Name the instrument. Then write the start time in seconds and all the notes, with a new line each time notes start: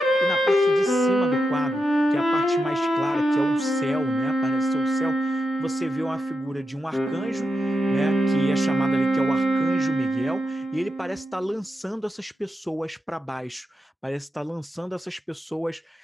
viola
0.05 C5
0.48 G4
0.89 B3
1.32 C4
1.75 D4
2.18 E4
2.43 F4
2.66 E4
3.15 D4
3.64 C4
6.93 C3
7.13 G3 C4